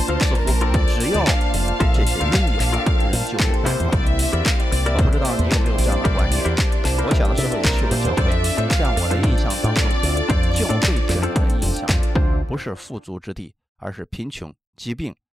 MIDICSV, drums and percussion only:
0, 0, Header, 1, 2, 480
1, 0, Start_track
1, 0, Tempo, 530973
1, 1629, Time_signature, 4, 2, 24, 8
1, 11793, End_track
2, 0, Start_track
2, 0, Title_t, "Drums"
2, 75, Note_on_c, 9, 42, 39
2, 165, Note_off_c, 9, 42, 0
2, 189, Note_on_c, 9, 36, 121
2, 190, Note_on_c, 9, 42, 63
2, 192, Note_on_c, 9, 39, 122
2, 280, Note_off_c, 9, 36, 0
2, 280, Note_off_c, 9, 42, 0
2, 283, Note_off_c, 9, 39, 0
2, 318, Note_on_c, 9, 42, 38
2, 408, Note_off_c, 9, 42, 0
2, 428, Note_on_c, 9, 46, 103
2, 519, Note_off_c, 9, 46, 0
2, 553, Note_on_c, 9, 42, 38
2, 644, Note_off_c, 9, 42, 0
2, 669, Note_on_c, 9, 42, 65
2, 670, Note_on_c, 9, 36, 127
2, 760, Note_off_c, 9, 36, 0
2, 760, Note_off_c, 9, 42, 0
2, 793, Note_on_c, 9, 42, 36
2, 884, Note_off_c, 9, 42, 0
2, 907, Note_on_c, 9, 46, 110
2, 998, Note_off_c, 9, 46, 0
2, 1034, Note_on_c, 9, 42, 40
2, 1124, Note_off_c, 9, 42, 0
2, 1150, Note_on_c, 9, 42, 65
2, 1151, Note_on_c, 9, 36, 125
2, 1153, Note_on_c, 9, 39, 124
2, 1240, Note_off_c, 9, 42, 0
2, 1241, Note_off_c, 9, 36, 0
2, 1243, Note_off_c, 9, 39, 0
2, 1274, Note_on_c, 9, 42, 40
2, 1365, Note_off_c, 9, 42, 0
2, 1390, Note_on_c, 9, 46, 97
2, 1481, Note_off_c, 9, 46, 0
2, 1518, Note_on_c, 9, 42, 39
2, 1609, Note_off_c, 9, 42, 0
2, 1630, Note_on_c, 9, 36, 127
2, 1631, Note_on_c, 9, 42, 62
2, 1721, Note_off_c, 9, 36, 0
2, 1721, Note_off_c, 9, 42, 0
2, 1756, Note_on_c, 9, 42, 37
2, 1846, Note_off_c, 9, 42, 0
2, 1867, Note_on_c, 9, 46, 115
2, 1958, Note_off_c, 9, 46, 0
2, 1996, Note_on_c, 9, 42, 40
2, 2086, Note_off_c, 9, 42, 0
2, 2109, Note_on_c, 9, 36, 123
2, 2110, Note_on_c, 9, 42, 61
2, 2113, Note_on_c, 9, 39, 120
2, 2200, Note_off_c, 9, 36, 0
2, 2201, Note_off_c, 9, 42, 0
2, 2203, Note_off_c, 9, 39, 0
2, 2236, Note_on_c, 9, 42, 36
2, 2326, Note_off_c, 9, 42, 0
2, 2353, Note_on_c, 9, 46, 96
2, 2355, Note_on_c, 9, 39, 38
2, 2443, Note_off_c, 9, 46, 0
2, 2446, Note_off_c, 9, 39, 0
2, 2475, Note_on_c, 9, 42, 39
2, 2565, Note_off_c, 9, 42, 0
2, 2589, Note_on_c, 9, 36, 127
2, 2589, Note_on_c, 9, 42, 64
2, 2680, Note_off_c, 9, 36, 0
2, 2680, Note_off_c, 9, 42, 0
2, 2715, Note_on_c, 9, 42, 36
2, 2805, Note_off_c, 9, 42, 0
2, 2830, Note_on_c, 9, 46, 108
2, 2920, Note_off_c, 9, 46, 0
2, 2954, Note_on_c, 9, 42, 38
2, 3044, Note_off_c, 9, 42, 0
2, 3069, Note_on_c, 9, 36, 127
2, 3071, Note_on_c, 9, 42, 61
2, 3074, Note_on_c, 9, 39, 120
2, 3160, Note_off_c, 9, 36, 0
2, 3162, Note_off_c, 9, 42, 0
2, 3164, Note_off_c, 9, 39, 0
2, 3197, Note_on_c, 9, 42, 38
2, 3288, Note_off_c, 9, 42, 0
2, 3312, Note_on_c, 9, 46, 102
2, 3402, Note_off_c, 9, 46, 0
2, 3436, Note_on_c, 9, 42, 36
2, 3526, Note_off_c, 9, 42, 0
2, 3548, Note_on_c, 9, 36, 125
2, 3550, Note_on_c, 9, 42, 63
2, 3639, Note_off_c, 9, 36, 0
2, 3640, Note_off_c, 9, 42, 0
2, 3676, Note_on_c, 9, 42, 38
2, 3766, Note_off_c, 9, 42, 0
2, 3788, Note_on_c, 9, 46, 117
2, 3879, Note_off_c, 9, 46, 0
2, 3916, Note_on_c, 9, 42, 40
2, 4006, Note_off_c, 9, 42, 0
2, 4028, Note_on_c, 9, 36, 121
2, 4032, Note_on_c, 9, 42, 66
2, 4034, Note_on_c, 9, 39, 118
2, 4118, Note_off_c, 9, 36, 0
2, 4122, Note_off_c, 9, 42, 0
2, 4125, Note_off_c, 9, 39, 0
2, 4156, Note_on_c, 9, 42, 39
2, 4246, Note_off_c, 9, 42, 0
2, 4270, Note_on_c, 9, 46, 95
2, 4360, Note_off_c, 9, 46, 0
2, 4395, Note_on_c, 9, 42, 40
2, 4485, Note_off_c, 9, 42, 0
2, 4507, Note_on_c, 9, 42, 65
2, 4508, Note_on_c, 9, 36, 127
2, 4598, Note_off_c, 9, 36, 0
2, 4598, Note_off_c, 9, 42, 0
2, 4634, Note_on_c, 9, 42, 36
2, 4724, Note_off_c, 9, 42, 0
2, 4745, Note_on_c, 9, 46, 106
2, 4835, Note_off_c, 9, 46, 0
2, 4872, Note_on_c, 9, 42, 39
2, 4963, Note_off_c, 9, 42, 0
2, 4988, Note_on_c, 9, 36, 125
2, 4989, Note_on_c, 9, 42, 64
2, 4991, Note_on_c, 9, 39, 120
2, 5079, Note_off_c, 9, 36, 0
2, 5079, Note_off_c, 9, 42, 0
2, 5081, Note_off_c, 9, 39, 0
2, 5116, Note_on_c, 9, 42, 39
2, 5206, Note_off_c, 9, 42, 0
2, 5229, Note_on_c, 9, 46, 94
2, 5319, Note_off_c, 9, 46, 0
2, 5354, Note_on_c, 9, 42, 37
2, 5445, Note_off_c, 9, 42, 0
2, 5469, Note_on_c, 9, 36, 119
2, 5469, Note_on_c, 9, 42, 61
2, 5559, Note_off_c, 9, 36, 0
2, 5560, Note_off_c, 9, 42, 0
2, 5596, Note_on_c, 9, 42, 39
2, 5686, Note_off_c, 9, 42, 0
2, 5710, Note_on_c, 9, 46, 105
2, 5801, Note_off_c, 9, 46, 0
2, 5837, Note_on_c, 9, 42, 41
2, 5927, Note_off_c, 9, 42, 0
2, 5949, Note_on_c, 9, 36, 123
2, 5951, Note_on_c, 9, 42, 68
2, 5953, Note_on_c, 9, 39, 108
2, 6040, Note_off_c, 9, 36, 0
2, 6041, Note_off_c, 9, 42, 0
2, 6044, Note_off_c, 9, 39, 0
2, 6077, Note_on_c, 9, 42, 40
2, 6168, Note_off_c, 9, 42, 0
2, 6192, Note_on_c, 9, 46, 91
2, 6195, Note_on_c, 9, 39, 37
2, 6283, Note_off_c, 9, 46, 0
2, 6285, Note_off_c, 9, 39, 0
2, 6317, Note_on_c, 9, 42, 41
2, 6407, Note_off_c, 9, 42, 0
2, 6428, Note_on_c, 9, 42, 67
2, 6430, Note_on_c, 9, 36, 123
2, 6518, Note_off_c, 9, 42, 0
2, 6520, Note_off_c, 9, 36, 0
2, 6554, Note_on_c, 9, 42, 39
2, 6644, Note_off_c, 9, 42, 0
2, 6668, Note_on_c, 9, 46, 106
2, 6758, Note_off_c, 9, 46, 0
2, 6797, Note_on_c, 9, 42, 41
2, 6887, Note_off_c, 9, 42, 0
2, 6909, Note_on_c, 9, 36, 116
2, 6913, Note_on_c, 9, 42, 71
2, 6915, Note_on_c, 9, 39, 120
2, 7000, Note_off_c, 9, 36, 0
2, 7003, Note_off_c, 9, 42, 0
2, 7006, Note_off_c, 9, 39, 0
2, 7038, Note_on_c, 9, 42, 40
2, 7129, Note_off_c, 9, 42, 0
2, 7152, Note_on_c, 9, 46, 90
2, 7243, Note_off_c, 9, 46, 0
2, 7278, Note_on_c, 9, 42, 39
2, 7368, Note_off_c, 9, 42, 0
2, 7388, Note_on_c, 9, 36, 113
2, 7391, Note_on_c, 9, 42, 68
2, 7479, Note_off_c, 9, 36, 0
2, 7482, Note_off_c, 9, 42, 0
2, 7518, Note_on_c, 9, 42, 40
2, 7609, Note_off_c, 9, 42, 0
2, 7632, Note_on_c, 9, 46, 111
2, 7722, Note_off_c, 9, 46, 0
2, 7758, Note_on_c, 9, 42, 41
2, 7848, Note_off_c, 9, 42, 0
2, 7868, Note_on_c, 9, 36, 109
2, 7874, Note_on_c, 9, 42, 70
2, 7877, Note_on_c, 9, 39, 122
2, 7959, Note_off_c, 9, 36, 0
2, 7965, Note_off_c, 9, 42, 0
2, 7967, Note_off_c, 9, 39, 0
2, 7998, Note_on_c, 9, 42, 39
2, 8088, Note_off_c, 9, 42, 0
2, 8111, Note_on_c, 9, 46, 91
2, 8201, Note_off_c, 9, 46, 0
2, 8236, Note_on_c, 9, 42, 44
2, 8327, Note_off_c, 9, 42, 0
2, 8347, Note_on_c, 9, 36, 115
2, 8351, Note_on_c, 9, 42, 72
2, 8437, Note_off_c, 9, 36, 0
2, 8441, Note_off_c, 9, 42, 0
2, 8478, Note_on_c, 9, 42, 40
2, 8568, Note_off_c, 9, 42, 0
2, 8590, Note_on_c, 9, 46, 102
2, 8681, Note_off_c, 9, 46, 0
2, 8718, Note_on_c, 9, 42, 41
2, 8808, Note_off_c, 9, 42, 0
2, 8826, Note_on_c, 9, 36, 114
2, 8831, Note_on_c, 9, 42, 74
2, 8833, Note_on_c, 9, 39, 119
2, 8917, Note_off_c, 9, 36, 0
2, 8921, Note_off_c, 9, 42, 0
2, 8923, Note_off_c, 9, 39, 0
2, 8954, Note_on_c, 9, 42, 40
2, 9045, Note_off_c, 9, 42, 0
2, 9070, Note_on_c, 9, 46, 85
2, 9160, Note_off_c, 9, 46, 0
2, 9194, Note_on_c, 9, 42, 43
2, 9285, Note_off_c, 9, 42, 0
2, 9307, Note_on_c, 9, 36, 119
2, 9307, Note_on_c, 9, 42, 68
2, 9398, Note_off_c, 9, 36, 0
2, 9398, Note_off_c, 9, 42, 0
2, 9432, Note_on_c, 9, 42, 40
2, 9522, Note_off_c, 9, 42, 0
2, 9548, Note_on_c, 9, 46, 111
2, 9638, Note_off_c, 9, 46, 0
2, 9675, Note_on_c, 9, 42, 42
2, 9765, Note_off_c, 9, 42, 0
2, 9787, Note_on_c, 9, 36, 114
2, 9789, Note_on_c, 9, 42, 70
2, 9792, Note_on_c, 9, 39, 123
2, 9877, Note_off_c, 9, 36, 0
2, 9880, Note_off_c, 9, 42, 0
2, 9882, Note_off_c, 9, 39, 0
2, 9912, Note_on_c, 9, 42, 41
2, 10002, Note_off_c, 9, 42, 0
2, 10026, Note_on_c, 9, 46, 92
2, 10029, Note_on_c, 9, 39, 39
2, 10116, Note_off_c, 9, 46, 0
2, 10119, Note_off_c, 9, 39, 0
2, 10154, Note_on_c, 9, 42, 43
2, 10245, Note_off_c, 9, 42, 0
2, 10267, Note_on_c, 9, 36, 127
2, 10268, Note_on_c, 9, 42, 74
2, 10358, Note_off_c, 9, 36, 0
2, 10358, Note_off_c, 9, 42, 0
2, 10392, Note_on_c, 9, 42, 43
2, 10483, Note_off_c, 9, 42, 0
2, 10505, Note_on_c, 9, 46, 100
2, 10596, Note_off_c, 9, 46, 0
2, 10635, Note_on_c, 9, 42, 43
2, 10726, Note_off_c, 9, 42, 0
2, 10748, Note_on_c, 9, 36, 119
2, 10748, Note_on_c, 9, 42, 70
2, 10751, Note_on_c, 9, 39, 127
2, 10838, Note_off_c, 9, 36, 0
2, 10839, Note_off_c, 9, 42, 0
2, 10841, Note_off_c, 9, 39, 0
2, 10875, Note_on_c, 9, 42, 44
2, 10966, Note_off_c, 9, 42, 0
2, 10988, Note_on_c, 9, 36, 119
2, 11078, Note_off_c, 9, 36, 0
2, 11793, End_track
0, 0, End_of_file